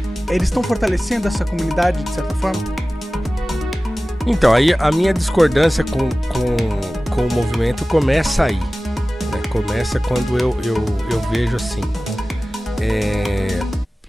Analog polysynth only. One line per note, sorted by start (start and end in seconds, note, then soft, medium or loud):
0.00 0.30 D#4 loud
1.11 3.16 D#4 loud
3.25 4.11 F#4 loud
4.92 6.97 D#4 loud
7.06 7.92 G#4 loud
8.73 10.78 G#4 loud
10.87 11.73 E4 loud
12.54 13.86 B3 loud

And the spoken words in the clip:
eles estão fortalecendo essa comunidade de certa forma? Então, aí a minha discordância com, com, com o movimento começa aí. Né? Começa quando eu, eu, eu vejo assim. é,